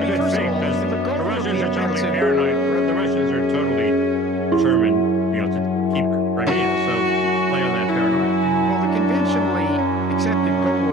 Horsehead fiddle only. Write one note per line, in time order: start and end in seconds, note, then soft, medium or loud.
0.00 0.35 C#4 medium
0.34 1.26 B3 medium
1.27 2.21 B3 medium
2.20 3.15 C#4 loud
3.15 5.00 C#4 medium
6.46 7.90 F#4 loud
7.89 8.87 E4 medium
8.85 9.80 D4 loud
9.79 10.91 C#4 medium